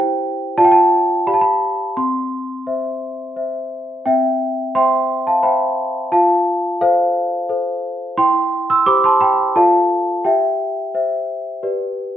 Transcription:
celesta
Already playing: E4 G4 C5 G5
0.58 F4 D5 F5 A5
0.65 G5
0.72 A5
1.27 G4 D5 F5 B5
1.34 A5
1.41 B5
1.97 C4 C6
2.67 C5 E5
3.36 C5 E5
4.06 C4 E5 G5
4.75 C5 E5 G5 C6
5.27 F5 A5
5.43 C5 E5 G5 B5
6.12 F4 F5 A5
6.81 A4 C5 F5
7.49 A4 C5
8.18 E4 G5 C6
8.70 C6 E6
8.86 G4 C5 B5 D6
9.04 A5 C6
9.21 G5 B5
9.55 F4 A4 D5 F5 A5
10.25 G4 E5 G5
10.94 C5 E5
11.63 G4 B4 D5

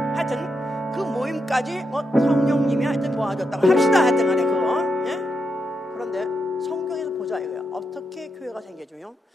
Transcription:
grand piano
Already playing: A2 D3 B3 C#4 A4
2.13 A2 C#3 B3 C#4 E4
2.21 D3
3.63 F#3
3.67 B3
3.72 C#4
3.76 A4

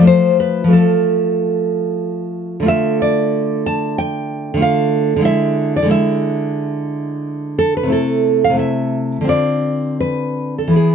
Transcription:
nylon-string guitar
0.00 F3 A3
0.05 F4 C5
0.40 B4
0.64 F3 A3
0.70 F4 A4
2.60 D3 A3
2.66 F4 E5
3.02 D5
3.66 A5
3.98 G5
4.54 D3 A3
4.60 F4 F5
5.16 D3 G#3
5.22 E4 E5
5.76 D5
5.82 D3 G#3
5.89 E4 E5
7.59 A4
7.77 B4
7.83 C3 A3
7.90 E4 A4
8.44 F5
8.50 C3 A3
8.57 E4 E5
9.21 D3 C4
9.27 F4 D5
10.00 B4
10.58 A4
10.68 E3 B3
10.73 E4 G#4

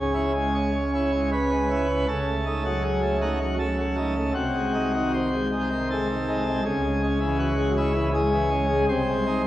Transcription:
pipe organ
Already playing: C#2 C#3 C#4 G#4
0.14 C#4 E4
0.34 G#3
0.54 C#5
0.75 C#4
0.94 C#4 E4
1.13 G#3
1.32 C#4 B4
1.51 G#3
1.70 C#4 E4
1.89 C#4
2.08 C#2 C#3 A4
2.28 A3
2.46 A3 D#4
2.65 F#3
2.83 G#4
3.02 A3
3.21 A3 D#4 F#4
3.40 F#3
3.59 A3 A4
3.78 F#3
3.97 A3 D#4
4.15 A3
4.34 C2 C3 F#4
4.54 G#3
4.74 G#3 D#4
4.94 D#3
5.14 C5
5.33 G#3
5.53 G#3 D#4
5.72 D#3
5.90 G#3 A4
6.09 D#3
6.28 G#3 D#4
6.47 G#3
6.66 C#2 C#3 G#4
6.84 G#3
7.03 G#3 C#4
7.21 E3
7.39 F#4
7.58 G#3
7.77 G#3 C#4 E4
7.95 E3
8.14 G#3 G#4
8.33 E3
8.51 G#3 C#4
8.70 G#3
8.89 C2 C3 C5
9.08 G#3
9.26 G#3 D#4

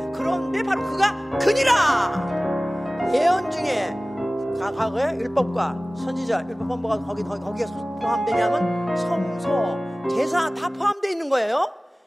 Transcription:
upright piano
Already playing: D#2 C3 D#4 G#4 C5 D#5
0.20 D#3 C4 D#4 C5
0.50 C3
0.75 D#2 C4 D#4 C5
1.32 C#2 C#4 F4 G#4 C#5
1.60 G#2
1.73 D#4 D#5
1.88 C#3 F4 G#4 F5
2.15 F3
2.29 D#4 D#5
2.42 G#3 C#4 F4 C#5
2.86 D#4 D#5
3.00 C2 F4 G#4 C5 F5
3.29 G#2
3.44 D#4 D#5
3.58 C3 F4 G#4 F5
3.88 G#3
4.17 C2 E4 G4 C5 E5
4.48 G2
4.79 F2
5.09 C3
5.38 F3
5.69 G#3
5.99 C4
6.60 F2
6.89 C#3
7.18 F3
7.46 G#3
7.75 C#4
8.01 G#4 G#5
8.32 A#2 F4 C5 C#5 F5
8.60 F3
8.87 A#3 D#4 C5 D#5
9.17 F3
9.44 A#2 C#4 F4 C#5
10.04 C3 G4 C5
10.33 G3
10.64 C3

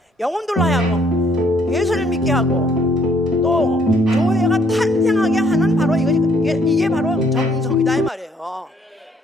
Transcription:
felt piano
0.56 F2
0.84 C4
1.11 F4
1.37 A4
1.67 F4
1.94 C4
2.22 C3
2.50 C4
2.76 F4
3.04 A4
3.32 F4
3.59 C4
3.86 A2
4.14 C4
4.41 E4
4.69 A4
4.95 E4
5.23 C4
5.51 E3
5.80 C4
6.06 E4
6.33 A4
6.62 E4
6.90 C4
7.17 C3
7.43 C4
7.70 E4
7.97 G4

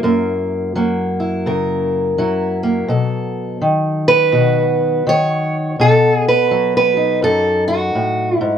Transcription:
steel-string acoustic guitar
Already playing: F#3 E4
0.03 F#2 A#3
0.76 F#3 A#3
1.20 E4
1.46 C#3 A#4
2.18 F#3 E4
2.63 A#3
2.88 B2 A4
3.61 D#3
4.08 B4
4.32 B2 F#4
5.07 D#3 C#5
5.79 B2 A4
6.16 G#4
6.28 B4
6.51 F#3
6.77 B4
6.97 D#4
7.22 F#2 A4
7.68 F#4
7.95 A2
8.37 E4
8.41 G#2

